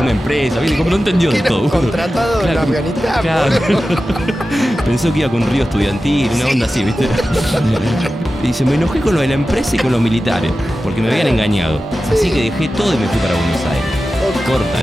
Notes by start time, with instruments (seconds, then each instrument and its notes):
0.09 fingered electric bass D1, overdriven electric guitar D2 A2 D3, kick, open hi-hat
0.29 fingered electric bass D1, overdriven electric guitar D2 A2
0.49 fingered electric bass D1, overdriven electric guitar D2 A2 D3, snare, open hi-hat
0.70 fingered electric bass D1, overdriven electric guitar D2 A2 D3, kick
0.81 kick
0.91 fingered electric bass D1, overdriven electric guitar D2 A2, kick, open hi-hat
1.11 fingered electric bass D1, overdriven electric guitar D2 A2 D3
1.31 overdriven electric guitar D2 A2, fingered electric bass D2, snare, open hi-hat
1.52 overdriven electric guitar D2 A2
1.72 fingered electric bass D1, overdriven electric guitar D2 A2 D3, kick, open hi-hat
1.93 overdriven electric guitar D2 A2
2.13 fingered electric bass D1, overdriven electric guitar D2 A2 D3, snare, open hi-hat
2.33 overdriven electric guitar D2 A2 D3, kick
2.45 kick
2.55 fingered electric bass A1, overdriven electric guitar D2 A2, kick, open hi-hat
2.76 fingered electric bass D1, overdriven electric guitar D2 A2 D3
2.95 fingered electric bass D1, overdriven electric guitar D2 A2, snare, open hi-hat
3.16 fingered electric bass A1, overdriven electric guitar A2 E3 A3, kick
3.36 fingered electric bass A1, overdriven electric guitar A2 E3 A3, lead electric guitar D5, open hi-hat
3.56 fingered electric bass A1, overdriven electric guitar A2 E3
3.60 lead electric guitar C5
3.77 fingered electric bass A1, overdriven electric guitar A2 E3 A3, lead electric guitar D5, snare, open hi-hat
3.98 fingered electric bass A1, overdriven electric guitar A2 E3, kick
4.08 kick
4.19 fingered electric bass A1, overdriven electric guitar A2 E3, lead electric guitar A5, kick, open hi-hat
4.38 fingered electric bass A1, overdriven electric guitar A2 E3 A3, lead electric guitar A5
4.58 fingered electric bass A2, overdriven electric guitar A2 E3, snare, open hi-hat
4.79 fingered electric bass G1, overdriven electric guitar G2 D3 G3, kick
4.99 fingered electric bass G1, overdriven electric guitar G2 D3 G3, open hi-hat
5.21 overdriven electric guitar G2 D3
5.40 fingered electric bass G1, overdriven electric guitar G2 D3 G3, snare, open hi-hat
5.61 overdriven electric guitar G2 D3, kick
5.71 kick
5.81 fingered electric bass D1, overdriven electric guitar G2 D3, kick, open hi-hat
6.00 fingered electric bass G1, overdriven electric guitar G2 D3 G3
6.20 fingered electric bass C#2, overdriven electric guitar G2 D3, snare, open hi-hat
6.43 overdriven electric guitar G2 D3
6.63 fingered electric bass D1, overdriven electric guitar D2 A2 D3, kick, open hi-hat
6.82 fingered electric bass D1, overdriven electric guitar D2 A2
7.03 fingered electric bass D1, overdriven electric guitar D2 A2 D3, snare, open hi-hat
7.15 snare
7.23 fingered electric bass D1, overdriven electric guitar D2 A2 D3, kick
7.34 kick
7.44 fingered electric bass D1, overdriven electric guitar D2 A2, kick, open hi-hat
7.64 fingered electric bass D1, overdriven electric guitar D2 A2 D3
7.84 fingered electric bass D2, overdriven electric guitar D2 A2, snare, open hi-hat
8.05 overdriven electric guitar D2 A2
8.25 fingered electric bass D1, overdriven electric guitar D2 A2 D3, kick, open hi-hat
8.46 overdriven electric guitar D2 A2
8.64 fingered electric bass D1, overdriven electric guitar D2 A2 D3, snare, open hi-hat
8.85 overdriven electric guitar D2 A2 D3, kick
8.97 kick
9.06 fingered electric bass A1, overdriven electric guitar D2 A2, kick, open hi-hat
9.26 fingered electric bass D1, overdriven electric guitar D2 A2 D3
9.46 fingered electric bass D1, overdriven electric guitar D2 A2, snare, open hi-hat
9.67 fingered electric bass A1, overdriven electric guitar A2 E3 A3, kick
9.87 fingered electric bass A1, overdriven electric guitar A2 E3 A3, open hi-hat
10.07 fingered electric bass A1, overdriven electric guitar A2 E3
10.28 fingered electric bass A1, overdriven electric guitar A2 E3 A3, snare, open hi-hat
10.48 fingered electric bass A1, overdriven electric guitar A2 E3, kick
10.59 kick
10.69 fingered electric bass A1, overdriven electric guitar A2 E3, kick, open hi-hat
10.89 fingered electric bass A1, overdriven electric guitar A2 E3 A3
11.09 fingered electric bass A2, overdriven electric guitar A2 E3, snare, open hi-hat
11.30 fingered electric bass G1, overdriven electric guitar G2 D3 G3, kick
11.50 fingered electric bass G1, overdriven electric guitar G2 D3 G3, open hi-hat
11.72 overdriven electric guitar G2 D3
11.91 fingered electric bass G1, overdriven electric guitar G2 D3 G3, snare, open hi-hat
12.12 overdriven electric guitar G2 D3, kick
12.22 kick
12.32 fingered electric bass C2, overdriven electric guitar C3 G3 C4, kick, open hi-hat
12.51 fingered electric bass C2, overdriven electric guitar C3 G3 C4
12.71 fingered electric bass C2, overdriven electric guitar C3 G3, snare
12.84 snare
12.91 overdriven electric guitar C3 G3 C4, snare
13.04 snare
13.12 fingered electric bass C2, overdriven electric guitar C3 G3 C4 E4 G4 C5, string machine G3 E4 C5, lead electric guitar E5, kick, crash, shaker
13.32 fingered electric bass C2, overdriven electric guitar C4 E4 G4 C5, open hi-hat, shaker
13.51 fingered electric bass C2, overdriven electric guitar C3 G3 C4 E4 G4 C5, snare, open hi-hat, shaker
13.72 fingered electric bass C2, overdriven electric guitar C4 E4 G4 C5, lead electric guitar D5, kick, open hi-hat, shaker
13.92 fingered electric bass C2, overdriven electric guitar C3 G3 C4 E4 G4 C5, kick, open hi-hat, shaker
14.13 fingered electric bass C2, overdriven electric guitar C4 E4 G4 C5, lead electric guitar E5, kick, open hi-hat, shaker
14.32 fingered electric bass C2, overdriven electric guitar C4 E4 G4 C5, lead electric guitar C5, snare, open hi-hat, shaker
14.53 fingered electric bass A#1, overdriven electric guitar A#2 F3 A#3 D4 F4 A#4, string machine F3 D4 A#4, lead electric guitar D5, kick, open hi-hat, shaker
14.73 fingered electric bass A#1, overdriven electric guitar A#2 F3 A#3 D4 F4 A#4, lead electric guitar A#4, open hi-hat, shaker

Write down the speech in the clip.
una empresa, ¿viste? Como no entendió del todo. contratado en como- Afganistán, Pensó que iba con Río Estudiantil, una onda así, ¿viste? Y dice, me enojé con lo de la empresa y con los militares, porque me habían engañado. Así que dejé todo y me fui para Buenos Aires. Corta